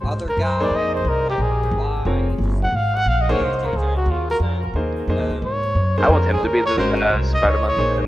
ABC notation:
X:1
M:4/4
L:1/8
Q:"Swing" 1/4=178
K:Ebdor
V:1 name="Trumpet"
z B c =d e c B =G | A3 z4 g | f g (3f e d c B A G | F B z6 |
d3 c B A B d | c z2 e d d2 z |]
V:2 name="Upright piano"
z3 [B,EAc]3 z2 | z4 [CFBd] z3 | z3 [B,EAc] z4 | z4 [B,EAc]2 [B,EAc] z |
z3 [B,EAc] z4 | [A,DGB] z4 z [B,EAc]2 |]
V:3 name="Upright bass" clef=bass
A,, z G,,2 F,,2 C,,2 | B,,,2 A,,,2 F,,,2 G,,,2 | A,,,2 B,,,2 C,,2 D,,2 | E,,2 F,,2 E,,2 (3F,, E,, D,, |
A,,2 G,,2 F,,2 E,,2 | A,,,2 C,,2 D,,2 B,,,2 |]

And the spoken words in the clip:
other guy. Like why? Just like fuck you, J. Jonah Jameson. Um, I want him to be the uh, Spider-Man in